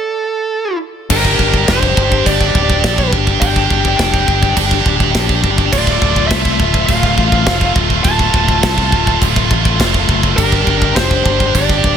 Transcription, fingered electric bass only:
0, 0, Header, 1, 2, 480
1, 0, Start_track
1, 0, Tempo, 580271
1, 912, Time_signature, 4, 2, 24, 8
1, 9897, End_track
2, 0, Start_track
2, 0, Title_t, "Fingered electric bass"
2, 0, Program_c, 0, 33
2, 912, Note_on_c, 0, 31, 100
2, 1140, Note_off_c, 0, 31, 0
2, 1147, Note_on_c, 0, 31, 73
2, 1377, Note_off_c, 0, 31, 0
2, 1393, Note_on_c, 0, 29, 83
2, 1620, Note_off_c, 0, 29, 0
2, 1629, Note_on_c, 0, 31, 96
2, 1858, Note_off_c, 0, 31, 0
2, 1869, Note_on_c, 0, 31, 98
2, 2097, Note_off_c, 0, 31, 0
2, 2108, Note_on_c, 0, 26, 94
2, 2336, Note_off_c, 0, 26, 0
2, 2349, Note_on_c, 0, 34, 97
2, 2577, Note_off_c, 0, 34, 0
2, 2588, Note_on_c, 0, 31, 97
2, 2816, Note_off_c, 0, 31, 0
2, 2821, Note_on_c, 0, 31, 101
2, 3052, Note_off_c, 0, 31, 0
2, 3068, Note_on_c, 0, 31, 85
2, 3295, Note_off_c, 0, 31, 0
2, 3303, Note_on_c, 0, 29, 88
2, 3533, Note_off_c, 0, 29, 0
2, 3541, Note_on_c, 0, 31, 88
2, 3771, Note_off_c, 0, 31, 0
2, 3781, Note_on_c, 0, 31, 107
2, 4011, Note_off_c, 0, 31, 0
2, 4018, Note_on_c, 0, 26, 89
2, 4249, Note_off_c, 0, 26, 0
2, 4260, Note_on_c, 0, 34, 98
2, 4490, Note_off_c, 0, 34, 0
2, 4498, Note_on_c, 0, 31, 91
2, 4729, Note_off_c, 0, 31, 0
2, 4741, Note_on_c, 0, 26, 96
2, 4971, Note_off_c, 0, 26, 0
2, 4979, Note_on_c, 0, 26, 94
2, 5209, Note_off_c, 0, 26, 0
2, 5219, Note_on_c, 0, 36, 82
2, 5450, Note_off_c, 0, 36, 0
2, 5456, Note_on_c, 0, 26, 87
2, 5688, Note_off_c, 0, 26, 0
2, 5697, Note_on_c, 0, 26, 96
2, 5929, Note_off_c, 0, 26, 0
2, 5933, Note_on_c, 0, 33, 97
2, 6167, Note_off_c, 0, 33, 0
2, 6171, Note_on_c, 0, 29, 88
2, 6406, Note_off_c, 0, 29, 0
2, 6416, Note_on_c, 0, 26, 96
2, 6649, Note_off_c, 0, 26, 0
2, 6655, Note_on_c, 0, 26, 102
2, 6888, Note_off_c, 0, 26, 0
2, 6897, Note_on_c, 0, 26, 81
2, 7130, Note_off_c, 0, 26, 0
2, 7140, Note_on_c, 0, 36, 91
2, 7372, Note_off_c, 0, 36, 0
2, 7382, Note_on_c, 0, 26, 81
2, 7613, Note_off_c, 0, 26, 0
2, 7624, Note_on_c, 0, 26, 109
2, 7854, Note_off_c, 0, 26, 0
2, 7862, Note_on_c, 0, 33, 96
2, 8094, Note_off_c, 0, 33, 0
2, 8108, Note_on_c, 0, 29, 97
2, 8337, Note_off_c, 0, 29, 0
2, 8345, Note_on_c, 0, 30, 98
2, 8576, Note_off_c, 0, 30, 0
2, 8585, Note_on_c, 0, 31, 99
2, 8817, Note_off_c, 0, 31, 0
2, 8827, Note_on_c, 0, 31, 88
2, 9058, Note_off_c, 0, 31, 0
2, 9073, Note_on_c, 0, 29, 83
2, 9302, Note_off_c, 0, 29, 0
2, 9309, Note_on_c, 0, 31, 92
2, 9540, Note_off_c, 0, 31, 0
2, 9551, Note_on_c, 0, 31, 99
2, 9782, Note_off_c, 0, 31, 0
2, 9797, Note_on_c, 0, 26, 92
2, 9897, Note_off_c, 0, 26, 0
2, 9897, End_track
0, 0, End_of_file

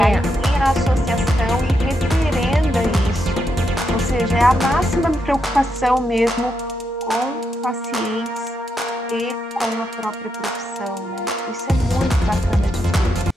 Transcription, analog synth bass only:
0, 0, Header, 1, 2, 480
1, 0, Start_track
1, 0, Tempo, 416667
1, 36, Time_signature, 4, 2, 24, 8
1, 15327, End_track
2, 0, Start_track
2, 0, Title_t, "Analog synth bass"
2, 0, Program_c, 0, 38
2, 155, Note_on_c, 0, 29, 89
2, 242, Note_off_c, 0, 29, 0
2, 275, Note_on_c, 0, 29, 105
2, 361, Note_off_c, 0, 29, 0
2, 395, Note_on_c, 0, 29, 94
2, 482, Note_off_c, 0, 29, 0
2, 635, Note_on_c, 0, 29, 89
2, 722, Note_off_c, 0, 29, 0
2, 755, Note_on_c, 0, 29, 103
2, 842, Note_off_c, 0, 29, 0
2, 875, Note_on_c, 0, 29, 92
2, 961, Note_off_c, 0, 29, 0
2, 1115, Note_on_c, 0, 29, 88
2, 1202, Note_off_c, 0, 29, 0
2, 1235, Note_on_c, 0, 41, 101
2, 1322, Note_off_c, 0, 41, 0
2, 1355, Note_on_c, 0, 29, 93
2, 1441, Note_off_c, 0, 29, 0
2, 1595, Note_on_c, 0, 29, 94
2, 1682, Note_off_c, 0, 29, 0
2, 1715, Note_on_c, 0, 29, 96
2, 1801, Note_off_c, 0, 29, 0
2, 1835, Note_on_c, 0, 29, 92
2, 1922, Note_off_c, 0, 29, 0
2, 2075, Note_on_c, 0, 29, 91
2, 2162, Note_off_c, 0, 29, 0
2, 2195, Note_on_c, 0, 29, 101
2, 2282, Note_off_c, 0, 29, 0
2, 2315, Note_on_c, 0, 29, 93
2, 2402, Note_off_c, 0, 29, 0
2, 2555, Note_on_c, 0, 29, 92
2, 2642, Note_off_c, 0, 29, 0
2, 2675, Note_on_c, 0, 29, 106
2, 2762, Note_off_c, 0, 29, 0
2, 2795, Note_on_c, 0, 29, 96
2, 2881, Note_off_c, 0, 29, 0
2, 3035, Note_on_c, 0, 29, 88
2, 3122, Note_off_c, 0, 29, 0
2, 3155, Note_on_c, 0, 41, 100
2, 3242, Note_off_c, 0, 41, 0
2, 3275, Note_on_c, 0, 29, 96
2, 3362, Note_off_c, 0, 29, 0
2, 3515, Note_on_c, 0, 29, 91
2, 3602, Note_off_c, 0, 29, 0
2, 3635, Note_on_c, 0, 29, 100
2, 3722, Note_off_c, 0, 29, 0
2, 3756, Note_on_c, 0, 29, 92
2, 3842, Note_off_c, 0, 29, 0
2, 3995, Note_on_c, 0, 29, 91
2, 4082, Note_off_c, 0, 29, 0
2, 4116, Note_on_c, 0, 29, 102
2, 4202, Note_off_c, 0, 29, 0
2, 4236, Note_on_c, 0, 29, 91
2, 4322, Note_off_c, 0, 29, 0
2, 4476, Note_on_c, 0, 29, 90
2, 4562, Note_off_c, 0, 29, 0
2, 4596, Note_on_c, 0, 29, 105
2, 4682, Note_off_c, 0, 29, 0
2, 4716, Note_on_c, 0, 29, 93
2, 4802, Note_off_c, 0, 29, 0
2, 4955, Note_on_c, 0, 29, 88
2, 5042, Note_off_c, 0, 29, 0
2, 5075, Note_on_c, 0, 29, 100
2, 5162, Note_off_c, 0, 29, 0
2, 5195, Note_on_c, 0, 29, 91
2, 5282, Note_off_c, 0, 29, 0
2, 5435, Note_on_c, 0, 29, 93
2, 5522, Note_off_c, 0, 29, 0
2, 5555, Note_on_c, 0, 29, 95
2, 5642, Note_off_c, 0, 29, 0
2, 5675, Note_on_c, 0, 29, 91
2, 5762, Note_off_c, 0, 29, 0
2, 13595, Note_on_c, 0, 29, 88
2, 13682, Note_off_c, 0, 29, 0
2, 13715, Note_on_c, 0, 29, 102
2, 13802, Note_off_c, 0, 29, 0
2, 13835, Note_on_c, 0, 29, 91
2, 13922, Note_off_c, 0, 29, 0
2, 14075, Note_on_c, 0, 29, 90
2, 14162, Note_off_c, 0, 29, 0
2, 14196, Note_on_c, 0, 29, 104
2, 14282, Note_off_c, 0, 29, 0
2, 14316, Note_on_c, 0, 29, 96
2, 14402, Note_off_c, 0, 29, 0
2, 14555, Note_on_c, 0, 29, 89
2, 14642, Note_off_c, 0, 29, 0
2, 14675, Note_on_c, 0, 29, 103
2, 14761, Note_off_c, 0, 29, 0
2, 14795, Note_on_c, 0, 29, 94
2, 14882, Note_off_c, 0, 29, 0
2, 15035, Note_on_c, 0, 29, 90
2, 15122, Note_off_c, 0, 29, 0
2, 15155, Note_on_c, 0, 29, 97
2, 15242, Note_off_c, 0, 29, 0
2, 15275, Note_on_c, 0, 29, 90
2, 15327, Note_off_c, 0, 29, 0
2, 15327, End_track
0, 0, End_of_file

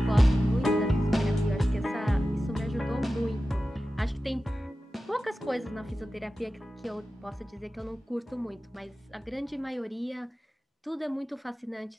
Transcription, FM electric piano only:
0, 0, Header, 1, 2, 480
1, 0, Start_track
1, 0, Tempo, 952381
1, 1048, Time_signature, 4, 2, 24, 8
1, 5984, End_track
2, 0, Start_track
2, 0, Title_t, "FM electric piano"
2, 0, Program_c, 0, 5
2, 0, Control_c, 0, 64, 127
2, 0, Note_on_c, 0, 54, 79
2, 0, Note_on_c, 0, 56, 70
2, 0, Note_on_c, 0, 59, 70
2, 0, Note_on_c, 0, 63, 74
2, 0, Note_on_c, 0, 68, 83
2, 296, Note_off_c, 0, 54, 0
2, 298, Note_off_c, 0, 56, 0
2, 299, Note_off_c, 0, 59, 0
2, 301, Note_off_c, 0, 63, 0
2, 303, Note_off_c, 0, 68, 0
2, 320, Note_on_c, 0, 54, 77
2, 324, Note_on_c, 0, 56, 70
2, 328, Note_on_c, 0, 59, 69
2, 331, Note_on_c, 0, 63, 72
2, 335, Note_on_c, 0, 68, 89
2, 1016, Note_off_c, 0, 54, 0
2, 1018, Note_off_c, 0, 56, 0
2, 1020, Note_off_c, 0, 59, 0
2, 1021, Note_off_c, 0, 63, 0
2, 1023, Note_off_c, 0, 68, 0
2, 1040, Note_on_c, 0, 52, 77
2, 1044, Note_on_c, 0, 56, 73
2, 1047, Note_on_c, 0, 59, 71
2, 1052, Note_on_c, 0, 61, 69
2, 1054, Control_c, 0, 64, 0
2, 1055, Note_on_c, 0, 68, 82
2, 1158, Control_c, 0, 64, 127
2, 2696, Note_off_c, 0, 52, 0
2, 2698, Note_off_c, 0, 56, 0
2, 2699, Note_off_c, 0, 59, 0
2, 2702, Note_off_c, 0, 61, 0
2, 2703, Note_off_c, 0, 68, 0
2, 2724, Note_on_c, 0, 52, 88
2, 2726, Note_on_c, 0, 56, 83
2, 2728, Note_on_c, 0, 59, 86
2, 2729, Note_on_c, 0, 61, 83
2, 2731, Note_on_c, 0, 68, 95
2, 2938, Note_off_c, 0, 52, 0
2, 2939, Note_off_c, 0, 56, 0
2, 2940, Note_off_c, 0, 59, 0
2, 2940, Note_off_c, 0, 61, 0
2, 2941, Note_off_c, 0, 68, 0
2, 2962, Note_on_c, 0, 54, 76
2, 2965, Note_on_c, 0, 56, 72
2, 2968, Note_on_c, 0, 59, 72
2, 2973, Note_on_c, 0, 63, 70
2, 2974, Control_c, 0, 64, 0
2, 2976, Note_on_c, 0, 68, 84
2, 3065, Control_c, 0, 64, 127
2, 4136, Note_off_c, 0, 54, 0
2, 4138, Note_off_c, 0, 56, 0
2, 4140, Note_off_c, 0, 59, 0
2, 4142, Note_off_c, 0, 63, 0
2, 4144, Note_off_c, 0, 68, 0
2, 4160, Note_on_c, 0, 54, 75
2, 4164, Note_on_c, 0, 56, 69
2, 4167, Note_on_c, 0, 59, 69
2, 4172, Note_on_c, 0, 63, 70
2, 4175, Note_on_c, 0, 68, 84
2, 4856, Note_off_c, 0, 54, 0
2, 4858, Note_off_c, 0, 56, 0
2, 4859, Note_off_c, 0, 59, 0
2, 4862, Note_off_c, 0, 63, 0
2, 4863, Note_off_c, 0, 68, 0
2, 4894, Control_c, 0, 64, 0
2, 5984, End_track
0, 0, End_of_file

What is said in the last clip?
gosto muito da fisioterapia. Eu acho que essa, isso me ajudou muito. Acho que tem poucas coisas na fisioterapia que, que eu posso dizer que eu não curto muito, mas a grande maioria, tudo é muito fascinante,